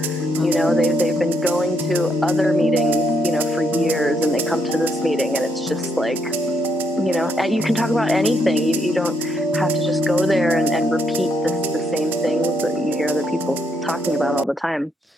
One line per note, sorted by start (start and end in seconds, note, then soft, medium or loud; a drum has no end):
0.00 0.19 D#3 medium
0.00 0.52 A4 medium
0.00 maracas medium
0.20 0.35 D#4 medium
0.35 0.68 D#4 medium
0.35 maracas medium
0.52 1.00 D5 medium
0.52 maracas medium
0.68 0.84 A#3 medium
0.84 1.32 C5 medium
0.84 maracas medium
0.99 maracas medium
1.16 1.48 F3 medium
1.32 maracas medium
1.47 1.63 F4 medium
1.47 maracas medium
1.64 1.96 F4 medium
1.79 2.12 D#3 medium
1.79 maracas medium
1.95 2.44 A4 medium
1.95 maracas medium
2.12 2.27 D#4 medium
2.28 2.60 D#4 medium
2.28 maracas medium
2.44 2.93 D5 medium
2.61 2.77 A#3 medium
2.76 3.25 F5 medium
2.76 maracas medium
2.92 maracas medium
3.09 3.41 A#3 medium
3.25 maracas medium
3.40 3.56 A#4 medium
3.40 maracas medium
3.57 3.88 A#4 medium
3.73 4.05 F3 medium
3.73 maracas medium
3.89 4.38 A#4 medium
3.89 maracas medium
4.06 4.20 F4 medium
4.21 4.54 F4 medium
4.21 maracas medium
4.38 4.86 D#5 medium
4.38 maracas medium
4.54 4.70 C4 medium
4.69 5.18 G5 medium
4.69 maracas medium
4.87 maracas medium
5.02 5.34 C4 medium
5.19 maracas medium
5.35 5.48 C5 medium
5.35 maracas medium
5.50 5.82 C5 medium
5.67 5.99 F3 medium
5.67 maracas medium
5.83 6.31 G4 medium
5.83 maracas medium
5.99 6.14 F4 medium
6.16 6.48 F4 medium
6.16 maracas medium
6.31 6.80 D5 medium
6.31 maracas medium
6.48 6.64 C4 medium
6.65 7.13 G5 medium
6.65 maracas medium
6.80 maracas medium
6.97 7.29 C4 medium
7.12 7.27 C5 medium
7.12 maracas medium
7.28 7.60 C5 medium
7.28 maracas medium
7.60 7.92 D#3 medium
7.60 maracas soft
7.76 8.24 F4 medium
7.76 maracas medium
7.92 8.07 D#4 medium
8.09 8.41 D#4 medium
8.09 maracas medium
8.24 8.55 C5 medium
8.24 maracas medium
8.40 8.57 A#3 medium
8.57 9.05 C5 medium
8.57 maracas medium
8.73 maracas medium
8.89 9.22 F3 medium
9.05 9.20 F4 medium
9.05 maracas medium
9.21 9.54 F4 medium
9.21 maracas medium
9.37 9.70 D5 medium
9.53 9.86 D#3 medium
9.53 maracas medium
9.70 10.18 F4 medium
9.70 maracas medium
9.86 10.01 D#4 medium
10.02 10.34 D#4 medium
10.02 maracas medium
10.18 10.67 C5 medium
10.18 maracas medium
10.34 10.50 A#3 medium
10.50 10.99 F5 medium
10.50 maracas medium
10.67 maracas medium
10.82 11.15 A#3 medium
10.99 11.13 A#4 medium
10.99 maracas medium
11.14 11.47 A#4 medium
11.14 maracas medium
11.31 11.63 G5 medium
11.47 11.79 F3 medium
11.47 maracas medium
11.63 12.12 G4 medium
11.63 maracas medium
11.79 11.94 F4 medium
11.95 12.28 F4 medium
11.95 maracas medium
12.11 12.60 D5 medium
12.11 maracas medium
12.27 12.43 C4 medium
12.43 12.92 G5 medium
12.43 maracas medium
12.59 maracas medium
12.75 13.08 C4 medium
12.91 13.07 C5 medium
12.91 maracas medium
13.08 13.40 C5 medium
13.08 maracas medium
13.24 13.56 A5 medium
13.40 13.73 F3 medium
13.40 maracas soft
13.56 14.05 G4 medium
13.56 maracas medium
13.73 13.88 F4 medium
13.89 14.21 F4 medium
13.89 maracas medium
14.04 14.44 D5 medium
14.04 maracas medium
14.21 14.37 C4 medium
14.38 14.44 G5 medium
14.38 maracas medium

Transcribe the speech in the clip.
Wow. You know, they've they've been going to other meetings, you know, for years, and they come to this meeting, and it's just like, you know, you can talk about anything. You you don't have to just go there and, and repeat this the same things that you hear other people talking about all the time.